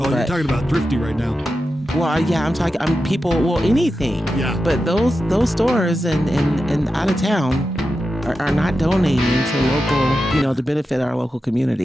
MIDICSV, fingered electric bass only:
0, 0, Header, 1, 2, 480
1, 0, Start_track
1, 0, Key_signature, 3, "major"
1, 0, Tempo, 702576
1, 504, Time_signature, 4, 2, 24, 8
1, 7117, End_track
2, 0, Start_track
2, 0, Title_t, "Fingered electric bass"
2, 0, Program_c, 0, 33
2, 328, Note_on_c, 0, 28, 79
2, 507, Note_off_c, 0, 28, 0
2, 507, Note_on_c, 0, 38, 87
2, 756, Note_off_c, 0, 38, 0
2, 807, Note_on_c, 0, 38, 91
2, 958, Note_off_c, 0, 38, 0
2, 1473, Note_on_c, 0, 42, 81
2, 1597, Note_off_c, 0, 42, 0
2, 1625, Note_on_c, 0, 38, 77
2, 1824, Note_off_c, 0, 38, 0
2, 1960, Note_on_c, 0, 36, 83
2, 2082, Note_off_c, 0, 36, 0
2, 2259, Note_on_c, 0, 34, 78
2, 2332, Note_off_c, 0, 34, 0
2, 2432, Note_on_c, 0, 33, 95
2, 2557, Note_off_c, 0, 33, 0
2, 2737, Note_on_c, 0, 33, 77
2, 3286, Note_off_c, 0, 33, 0
2, 3400, Note_on_c, 0, 40, 93
2, 3552, Note_off_c, 0, 40, 0
2, 3552, Note_on_c, 0, 33, 81
2, 3673, Note_off_c, 0, 33, 0
2, 3695, Note_on_c, 0, 33, 95
2, 3845, Note_off_c, 0, 33, 0
2, 4182, Note_on_c, 0, 33, 78
2, 4353, Note_off_c, 0, 33, 0
2, 4353, Note_on_c, 0, 37, 88
2, 4602, Note_off_c, 0, 37, 0
2, 4653, Note_on_c, 0, 33, 86
2, 4804, Note_off_c, 0, 33, 0
2, 5314, Note_on_c, 0, 37, 86
2, 5437, Note_off_c, 0, 37, 0
2, 5461, Note_on_c, 0, 33, 75
2, 5660, Note_off_c, 0, 33, 0
2, 5791, Note_on_c, 0, 28, 76
2, 5924, Note_off_c, 0, 28, 0
2, 5935, Note_on_c, 0, 30, 81
2, 6071, Note_off_c, 0, 30, 0
2, 6081, Note_on_c, 0, 31, 75
2, 6165, Note_off_c, 0, 31, 0
2, 6178, Note_on_c, 0, 33, 77
2, 6259, Note_off_c, 0, 33, 0
2, 6270, Note_on_c, 0, 33, 99
2, 6393, Note_off_c, 0, 33, 0
2, 6561, Note_on_c, 0, 33, 84
2, 7109, Note_off_c, 0, 33, 0
2, 7117, End_track
0, 0, End_of_file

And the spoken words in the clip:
Oh, you're talking about thrifty right now. well, yeah, I'm talking. I'm people. Well, anything. Yeah. But those those stores and and and out of town are, are not donating to Yeah. local. You know, to benefit our local community.